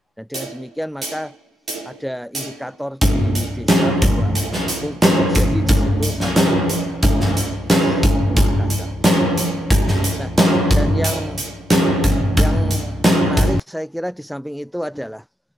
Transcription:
0.34 closed hi-hat
1.02 closed hi-hat
1.68 closed hi-hat
2.35 closed hi-hat
3.01 kick, closed hi-hat
3.35 closed hi-hat
3.68 snare, closed hi-hat
4.02 kick, closed hi-hat
4.35 closed hi-hat
4.53 snare
4.68 closed hi-hat
5.02 snare, closed hi-hat
5.35 kick, closed hi-hat
5.69 kick, closed hi-hat
6.03 closed hi-hat
6.20 snare
6.36 snare, closed hi-hat
6.69 closed hi-hat
7.03 kick, closed hi-hat
7.20 snare
7.37 closed hi-hat
7.70 snare, closed hi-hat
8.03 kick, closed hi-hat
8.37 kick, closed hi-hat
8.70 closed hi-hat
9.04 snare, closed hi-hat
9.38 closed hi-hat
9.70 kick, closed hi-hat
9.88 snare
10.04 closed hi-hat
10.38 snare, closed hi-hat
10.71 kick, closed hi-hat
11.04 closed hi-hat
11.38 closed hi-hat
11.70 snare, closed hi-hat
12.04 kick, closed hi-hat
12.37 kick, closed hi-hat
12.71 closed hi-hat
13.04 snare, closed hi-hat
13.37 kick, closed hi-hat

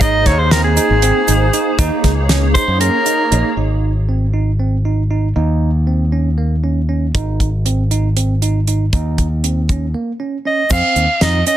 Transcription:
0.00 G#1 A#3 D#4 G#4 C5 D#5, kick, closed hi-hat, shaker
0.26 D#2 C#5, kick, snare, closed hi-hat
0.39 C5
0.51 C4 A#4, snare, closed hi-hat, shaker
0.64 G#4
0.77 D#4, closed hi-hat, shaker
0.90 G#1
1.02 C4, closed hi-hat, shaker
1.28 G#1 D#4, closed hi-hat, shaker
1.53 D#4, closed hi-hat, shaker
1.77 D#2 A#3 D#4 G#4 C#5, kick, closed hi-hat, shaker
2.04 C#2, kick, snare, closed hi-hat, shaker
2.29 C#4, snare, closed hi-hat
2.54 D#4 C5, kick, closed hi-hat, shaker
2.68 F#2
2.80 C#4 A#4, closed hi-hat, shaker
3.06 D#4, closed hi-hat, shaker
3.32 A#1 D#4, closed hi-hat
3.57 G#1 D#4
4.09 C4
4.34 D#4
4.59 C4
4.85 D#4
5.11 D#4
5.36 D#2 D#4
5.87 C4
6.12 C#4
6.38 A#3
6.64 C#4
6.89 C#4
7.14 G#1 D#4, kick, closed hi-hat
7.40 kick, closed hi-hat
7.65 C4, closed hi-hat
7.91 D#4, closed hi-hat
8.17 C4, closed hi-hat
8.42 D#4, closed hi-hat
8.67 D#4, closed hi-hat
8.93 D#2 D#4, kick, closed hi-hat
9.18 kick, closed hi-hat
9.44 C4, closed hi-hat
9.69 C#4, kick, closed hi-hat
9.94 A#3
10.20 C#4
10.45 C#4 D#5
10.70 F2 C4 F5, kick, crash, shaker
10.96 D#2, closed hi-hat
11.21 F2 D#4 D#5, snare, closed hi-hat
11.47 C#4 D#5, closed hi-hat, shaker

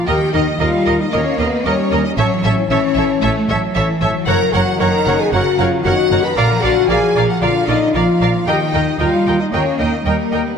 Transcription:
Already playing: A#3 A#4 F5 A#5
0.07 D#2 D#3 G4 A#4 D#5 G5 A#5
0.20 A#3
0.33 D#2 D#4 A#4 D#5 A#5
0.47 A#4
0.59 D#2 G3 D#4 F4 A#4 D#5 F5 A#5
0.74 D#5
0.85 D#2 A#4 D#5 A#5
1.00 D#4 D#5
1.12 D#2 A#3 C#4 A#4 C#5 D#5 A#5
1.27 D#5
1.38 D#2 B3 A#4 B4 D#5 A#5
1.53 D#5
1.64 D#2 G3 C#4 A#4 C#5 D#5 A#5
1.79 D#4
1.91 D#2 A#3 A#4 D#5 A#5
2.04 D#4 D#5
2.16 A1 A2 F#3 C#4 A4 C#5 E5 A5
2.32 E3
2.43 A1 C#4 A4 C#5 E5 A5
2.58 E4
2.70 A1 E3 C#4 A4 C#5 E5 A5
2.83 C#5
2.95 A1 A4 C#5 E5 A5
3.09 A5
3.21 A1 A3 A4 C#5 E5 A5
3.36 A5
3.48 A1 F#3 A4 C#5 E5 A5
3.62 C#5
3.75 A1 E3 A4 C#5 E5 A5
3.89 E4
4.01 A1 F#3 C#4 A4 C#5 E5 A5
4.14 E3
4.26 F#1 F#2 A#4 C#5 F#5 A#5
4.30 A#5
4.41 C#3
4.53 F#1 C#4 F#4 A#4 C#5 F#5 A#5
4.67 F#4
4.80 F#1 D#3 A#4 C#5 F#5 A#5
4.93 C#5
5.06 F#1 A#4 C#5 F#5 A#5
5.20 G#4 G#5 A#5
5.32 F#1 C#3 F#4 A#4 C#5 F#5 A#5
5.46 A#5
5.57 F#1 F4 A#4 C#5 F5 F#5 A#5
5.72 C#5
5.84 F#1 D#3 F#4 A#4 C#5 F#5 A#5
5.99 F#4
6.10 F#1 C#4 A#4 C#5 F#5 A#5
6.24 C#3 B4 B5
6.35 A#1 A#2 D3 A#4 D5 F5 A#5
6.50 F3
6.62 A#1 D4 F#4 A#4 D5 F5 F#5 A#5
6.76 F4
6.88 A#1 F3 G#4 A#4 D5 F5 G#5 A#5
7.02 D5
7.15 A#1 A#4 D5 F5 A#5
7.28 F#4 F#5 A#5
7.42 A#1 D3 F4 A#4 D5 F5 A#5
7.55 A#5
7.68 A#1 D#4 A#4 D5 D#5 F5 A#5
7.82 D5
7.94 A#1 F3 F4 A#4 D5 F5 A#5
8.08 F4
8.21 A#1 D4 A#4 D5 F5 A#5
8.34 F3
8.46 D#2 D#3 G4 A#4 D#5 G5 A#5
8.61 A#3
8.72 D#2 D#4 A#4 D#5 G5 A#5
8.87 G4
8.99 D#2 G3 F4 A#4 D#5 F5 G5 A#5
9.13 D#5
9.26 D#2 A#4 D#5 G5 A#5
9.39 D#4 D#5 A#5
9.52 D#2 A#3 C#4 A#4 C#5 D#5 G5 A#5
9.79 D#2 D#4 A#4 D#5 G5 A#5
9.93 D#5
10.05 D#2 G3 A#3 A#4 D#5 G5 A#5
10.20 G4
10.31 D#2 D#4 A#4 D#5 G5
10.35 A#5
10.47 A#3 B3 B4

